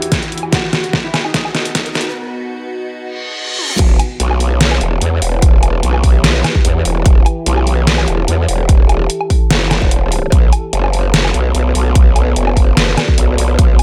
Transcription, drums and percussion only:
0.02 closed hi-hat medium
0.12 kick medium
0.12 snare medium
0.12 closed hi-hat medium
0.23 closed hi-hat soft
0.32 closed hi-hat soft
0.38 closed hi-hat medium
0.43 low woodblock soft
0.53 kick loud
0.53 snare medium
0.53 closed hi-hat medium
0.73 snare medium
0.73 closed hi-hat medium
0.84 closed hi-hat soft
0.93 kick loud
0.93 snare medium
1.14 snare medium
1.14 closed hi-hat medium
1.14 low woodblock medium
1.25 low woodblock soft
1.34 kick loud
1.34 snare medium
1.34 closed hi-hat medium
1.45 low woodblock medium
1.55 snare medium
1.55 closed hi-hat medium
1.65 closed hi-hat medium
1.75 kick loud
1.75 snare medium
1.75 closed hi-hat medium
1.86 closed hi-hat soft
1.95 snare medium
1.95 closed hi-hat soft
2.01 closed hi-hat medium
3.59 high tom medium
3.70 mid tom medium
3.79 kick loud
3.79 closed hi-hat medium
3.79 crash loud
3.99 closed hi-hat medium
3.99 low woodblock medium
4.20 closed hi-hat medium
4.31 low woodblock medium
4.40 open hi-hat medium
4.61 snare loud
4.61 closed hi-hat medium
4.72 low woodblock medium
4.81 closed hi-hat medium
5.01 closed hi-hat medium
5.22 open hi-hat medium
5.42 kick loud
5.42 closed hi-hat medium
5.63 closed hi-hat medium
5.63 low woodblock medium
5.83 closed hi-hat medium
5.94 low woodblock medium
6.04 kick medium
6.04 open hi-hat medium
6.24 snare loud
6.24 closed hi-hat medium
6.44 snare medium
6.44 closed hi-hat medium
6.44 low woodblock medium
6.55 kick medium
6.65 closed hi-hat medium
6.85 open hi-hat medium
7.06 kick loud
7.06 closed hi-hat medium
7.26 closed hi-hat medium
7.26 low woodblock medium
7.46 closed hi-hat medium
7.57 low woodblock medium
7.67 open hi-hat medium
7.87 snare loud
7.87 closed hi-hat medium
7.98 low woodblock medium
8.08 closed hi-hat medium
8.28 closed hi-hat medium
8.48 open hi-hat medium
8.69 kick loud
8.69 closed hi-hat medium
8.89 closed hi-hat medium
8.89 low woodblock medium
9.10 closed hi-hat medium
9.21 low woodblock medium
9.30 kick medium
9.30 open hi-hat medium
9.51 snare loud
9.51 closed hi-hat medium
9.71 snare medium
9.71 closed hi-hat medium
9.71 low woodblock medium
9.82 kick medium
9.91 closed hi-hat medium
10.12 open hi-hat medium
10.32 kick loud
10.32 closed hi-hat medium
10.53 closed hi-hat medium
10.53 low woodblock medium
10.73 closed hi-hat medium
10.84 low woodblock medium
10.93 open hi-hat medium
11.14 snare loud
11.14 closed hi-hat medium
11.25 low woodblock medium
11.34 closed hi-hat medium
11.55 closed hi-hat medium
11.75 open hi-hat medium
11.95 kick loud
11.95 closed hi-hat medium
12.16 closed hi-hat medium
12.16 low woodblock medium
12.36 closed hi-hat medium
12.47 low woodblock medium
12.57 kick medium
12.57 open hi-hat medium
12.77 snare loud
12.77 closed hi-hat medium
12.97 snare medium
12.97 closed hi-hat medium
12.97 low woodblock medium
13.08 kick medium
13.18 closed hi-hat medium
13.38 open hi-hat medium
13.59 kick loud
13.59 closed hi-hat medium
13.79 closed hi-hat medium
13.79 low woodblock medium

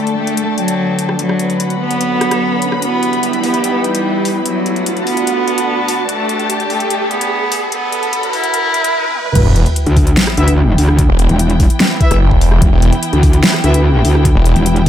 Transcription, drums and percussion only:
0.07 closed hi-hat soft
0.27 closed hi-hat medium
0.37 closed hi-hat medium
0.58 closed hi-hat medium
0.68 closed hi-hat medium
0.99 closed hi-hat medium
1.09 cross-stick soft
1.19 closed hi-hat medium
1.29 cross-stick soft
1.39 closed hi-hat soft
1.50 closed hi-hat soft
1.60 closed hi-hat medium
1.70 closed hi-hat soft
1.91 closed hi-hat soft
2.01 closed hi-hat medium
2.21 cross-stick medium
2.21 closed hi-hat medium
2.31 cross-stick medium
2.31 closed hi-hat medium
2.62 closed hi-hat medium
2.72 cross-stick soft
2.82 closed hi-hat medium
3.03 closed hi-hat soft
3.13 closed hi-hat soft
3.23 closed hi-hat medium
3.33 closed hi-hat soft
3.44 open hi-hat medium
3.54 closed hi-hat soft
3.64 closed hi-hat medium
3.84 closed hi-hat soft
3.95 closed hi-hat medium
4.25 open hi-hat medium
4.46 closed hi-hat medium
4.66 closed hi-hat soft
4.76 closed hi-hat soft
4.86 closed hi-hat medium
4.97 closed hi-hat soft
5.07 open hi-hat medium
5.17 closed hi-hat soft
5.27 closed hi-hat medium
5.48 closed hi-hat medium
5.58 closed hi-hat medium
5.88 open hi-hat medium
6.09 closed hi-hat medium
6.29 closed hi-hat medium
6.40 closed hi-hat soft
6.50 closed hi-hat medium
6.60 closed hi-hat soft
6.70 open hi-hat medium
6.80 closed hi-hat medium
6.90 closed hi-hat medium
7.11 closed hi-hat medium
7.21 closed hi-hat medium
7.52 open hi-hat loud
7.72 closed hi-hat medium
7.92 closed hi-hat medium
8.03 closed hi-hat soft
8.13 closed hi-hat medium
8.23 closed hi-hat soft
8.33 open hi-hat medium
8.44 closed hi-hat medium
8.54 closed hi-hat medium
8.74 closed hi-hat medium
8.84 closed hi-hat medium
9.05 high tom medium
9.15 mid tom medium
9.25 mid tom medium
9.35 kick loud
9.35 closed hi-hat medium
9.35 crash loud
9.56 closed hi-hat medium
9.66 closed hi-hat soft
9.76 closed hi-hat medium
9.86 closed hi-hat soft
9.97 kick loud
9.97 open hi-hat medium
10.07 closed hi-hat medium
10.17 snare loud
10.17 closed hi-hat medium
10.27 cross-stick medium
10.37 closed hi-hat medium
10.48 closed hi-hat medium
10.78 open hi-hat loud
10.89 cross-stick medium
10.99 kick loud
10.99 closed hi-hat medium
11.19 closed hi-hat medium
11.29 closed hi-hat soft
11.39 closed hi-hat medium
11.50 closed hi-hat soft
11.60 kick loud
11.60 open hi-hat medium
11.70 closed hi-hat medium
11.80 snare loud
11.80 closed hi-hat medium
12.01 kick loud
12.01 closed hi-hat medium
12.11 cross-stick medium
12.11 closed hi-hat medium
12.31 kick medium
12.41 open hi-hat loud
12.52 cross-stick soft
12.62 kick loud
12.62 closed hi-hat medium
12.82 closed hi-hat medium
12.93 closed hi-hat soft
13.03 closed hi-hat medium
13.13 closed hi-hat soft
13.23 kick loud
13.23 open hi-hat medium
13.33 closed hi-hat medium
13.43 snare loud
13.43 closed hi-hat medium
13.54 cross-stick medium
13.64 closed hi-hat medium
13.74 closed hi-hat medium
14.05 open hi-hat loud
14.15 cross-stick medium
14.25 kick loud
14.25 closed hi-hat medium
14.46 closed hi-hat medium
14.56 closed hi-hat soft
14.66 closed hi-hat medium
14.76 closed hi-hat soft

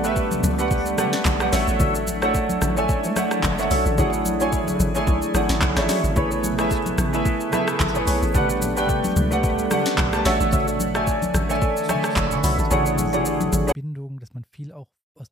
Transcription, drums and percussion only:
0.04 shaker medium
0.16 kick medium
0.16 shaker medium
0.31 high conga medium
0.31 shaker medium
0.43 high conga medium
0.43 low conga medium
0.43 shaker loud
0.59 shaker medium
0.71 kick loud
0.71 shaker medium
0.86 shaker medium
0.98 cross-stick medium
0.98 high conga medium
0.98 shaker medium
1.13 snare medium
1.13 shaker medium
1.25 kick medium
1.25 clap loud
1.25 high conga medium
1.25 low conga medium
1.25 shaker medium
1.40 cross-stick loud
1.40 shaker medium
1.53 snare medium
1.53 open hi-hat medium
1.53 shaker medium
1.68 shaker soft
1.80 kick loud
1.80 low conga medium
1.80 shaker medium
1.95 shaker medium
2.07 high conga medium
2.07 shaker loud
2.22 cross-stick medium
2.22 shaker medium
2.35 kick medium
2.35 shaker medium
2.49 high conga medium
2.49 shaker medium
2.62 cross-stick medium
2.62 high conga medium
2.62 low conga medium
2.62 shaker loud
2.77 shaker medium
2.89 kick loud
2.89 shaker medium
3.04 shaker soft
3.16 cross-stick medium
3.16 high conga medium
3.16 shaker medium
3.31 cross-stick medium
3.31 shaker medium
3.43 kick medium
3.43 clap loud
3.43 high conga medium
3.43 low conga medium
3.43 shaker medium
3.58 shaker medium
3.71 open hi-hat medium
3.71 shaker loud
3.86 shaker medium
3.98 kick loud
3.98 low conga medium
3.98 shaker medium
4.13 shaker medium
4.26 high conga medium
4.26 shaker medium
4.40 shaker medium
4.53 kick medium
4.53 shaker medium
4.68 high conga medium
4.68 shaker medium
4.80 high conga medium
4.80 low conga medium
4.80 shaker medium
4.95 shaker soft
5.07 kick loud
5.07 shaker medium
5.22 shaker medium
5.35 cross-stick medium
5.35 high conga medium
5.35 shaker medium
5.49 snare medium
5.49 shaker medium
5.62 kick medium
5.62 clap loud
5.62 high conga medium
5.62 low conga medium
5.62 shaker medium
5.77 cross-stick loud
5.77 snare medium
5.77 high conga soft
5.77 shaker medium
5.89 snare medium
5.89 open hi-hat medium
5.89 shaker medium
6.04 shaker soft
6.16 kick loud
6.16 low conga medium
6.16 shaker medium
6.31 shaker medium
6.44 high conga medium
6.44 shaker loud
6.59 cross-stick loud
6.59 shaker medium
6.71 kick medium
6.71 shaker medium
6.86 high conga medium
6.86 shaker medium
6.98 cross-stick medium
6.98 high conga medium
6.98 low conga medium
6.98 shaker loud
7.13 shaker medium
7.26 kick loud
7.26 shaker medium
7.40 shaker medium
7.53 cross-stick medium
7.53 high conga medium
7.53 shaker medium
7.68 cross-stick loud
7.68 shaker medium
7.80 kick loud
7.80 clap loud
7.80 high conga medium
7.80 low conga medium
7.80 shaker medium
7.95 shaker medium
8.07 open hi-hat medium
8.07 shaker loud
8.22 shaker soft
8.35 kick loud
8.35 low conga medium
8.35 shaker medium
8.50 shaker medium
8.62 high conga medium
8.62 shaker loud
8.77 shaker medium
8.89 kick medium
8.89 shaker medium
9.04 high conga medium
9.04 shaker medium
9.16 high conga medium
9.16 low conga medium
9.16 shaker loud
9.32 shaker medium
9.44 kick loud
9.44 shaker medium
9.59 shaker medium
9.71 cross-stick medium
9.71 high conga medium
9.71 shaker medium
9.86 snare medium
9.86 shaker medium
9.98 kick medium
9.98 clap loud
9.98 high conga medium
9.98 low conga medium
9.98 shaker medium
10.13 cross-stick loud
10.13 shaker medium
10.25 snare medium
10.25 open hi-hat medium
10.25 shaker medium
10.41 shaker medium
10.53 kick loud
10.53 low conga medium
10.53 shaker medium
10.68 shaker medium
10.80 high conga medium
10.80 shaker medium
10.95 cross-stick loud
10.95 shaker medium
11.07 kick medium
11.07 shaker medium
11.22 high conga medium
11.22 shaker medium
11.34 cross-stick medium
11.34 high conga medium
11.34 low conga medium
11.34 shaker loud
11.50 shaker soft
11.62 kick loud
11.62 shaker medium
11.77 shaker medium
11.89 cross-stick medium
11.89 high conga medium
11.89 shaker medium
12.04 cross-stick loud
12.04 shaker medium
12.16 kick medium
12.16 clap loud
12.16 high conga medium
12.16 low conga medium
12.16 shaker medium
12.31 shaker medium
12.44 open hi-hat medium
12.44 shaker medium
12.59 shaker soft
12.71 low conga medium
12.71 shaker medium
12.86 shaker medium
12.98 high conga medium
12.98 shaker medium
13.13 shaker medium
13.25 shaker medium
13.41 high conga medium
13.41 shaker medium
13.53 high conga medium
13.53 low conga medium
13.53 shaker loud
13.68 shaker medium

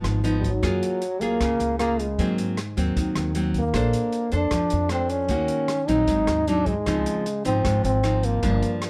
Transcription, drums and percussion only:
0.04 cross-stick medium
0.04 closed hi-hat soft
0.25 closed hi-hat soft
0.44 kick soft
0.44 closed hi-hat soft
0.63 kick soft
0.63 cross-stick medium
0.63 closed hi-hat soft
0.83 closed hi-hat soft
1.02 closed hi-hat soft
1.21 closed hi-hat soft
1.41 kick soft
1.41 cross-stick medium
1.41 closed hi-hat medium
1.60 closed hi-hat soft
1.79 cross-stick soft
1.79 closed hi-hat soft
1.99 closed hi-hat soft
2.19 kick medium
2.19 closed hi-hat soft
2.38 closed hi-hat soft
2.57 cross-stick medium
2.57 closed hi-hat soft
2.77 closed hi-hat soft
2.97 kick medium
2.97 closed hi-hat medium
3.15 cross-stick medium
3.15 closed hi-hat soft
3.35 closed hi-hat soft
3.54 kick soft
3.54 closed hi-hat soft
3.74 kick medium
3.74 cross-stick medium
3.74 closed hi-hat medium
3.93 closed hi-hat soft
4.12 closed hi-hat soft
4.32 closed hi-hat soft
4.51 kick medium
4.51 cross-stick medium
4.51 closed hi-hat medium
4.70 closed hi-hat soft
4.89 cross-stick medium
4.89 closed hi-hat soft
5.09 closed hi-hat soft
5.29 kick soft
5.29 closed hi-hat soft
5.48 closed hi-hat soft
5.68 cross-stick medium
5.68 closed hi-hat soft
5.88 closed hi-hat soft
6.08 kick medium
6.08 closed hi-hat soft
6.27 cross-stick medium
6.27 closed hi-hat soft
6.48 closed hi-hat soft
6.66 kick soft
6.66 closed hi-hat soft
6.86 kick medium
6.86 cross-stick medium
6.86 closed hi-hat medium
7.06 closed hi-hat soft
7.26 closed hi-hat soft
7.45 closed hi-hat soft
7.64 kick medium
7.64 cross-stick medium
7.64 closed hi-hat medium
7.85 closed hi-hat soft
8.04 cross-stick medium
8.04 closed hi-hat soft
8.23 closed hi-hat soft
8.43 kick soft
8.43 closed hi-hat medium
8.62 closed hi-hat soft
8.82 cross-stick medium
8.82 closed hi-hat soft

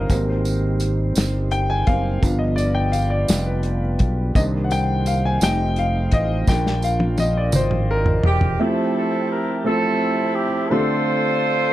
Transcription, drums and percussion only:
0.10 kick medium
0.10 closed hi-hat medium
0.10 tambourine soft
0.45 closed hi-hat soft
0.45 tambourine soft
0.80 closed hi-hat medium
0.80 tambourine soft
1.15 snare medium
1.15 closed hi-hat medium
1.15 tambourine medium
1.51 closed hi-hat soft
1.87 kick medium
1.87 closed hi-hat medium
2.23 kick medium
2.23 closed hi-hat medium
2.23 tambourine medium
2.58 closed hi-hat soft
2.58 tambourine soft
2.93 closed hi-hat medium
2.93 tambourine soft
3.28 snare loud
3.28 closed hi-hat medium
3.28 tambourine medium
3.63 closed hi-hat medium
3.99 kick medium
3.99 closed hi-hat medium
4.35 kick medium
4.35 closed hi-hat medium
4.35 tambourine medium
4.71 closed hi-hat soft
4.71 tambourine soft
5.06 closed hi-hat medium
5.06 tambourine soft
5.41 snare loud
5.41 closed hi-hat medium
5.41 tambourine medium
5.76 closed hi-hat soft
6.11 kick medium
6.11 closed hi-hat medium
6.47 kick medium
6.47 snare soft
6.47 tambourine medium
6.67 snare medium
6.82 tambourine soft
7.00 high tom medium
7.18 high tom medium
7.18 tambourine medium
7.52 mid tom medium
7.52 tambourine medium
7.71 mid tom medium
8.06 floor tom medium
8.23 floor tom medium
8.41 floor tom medium

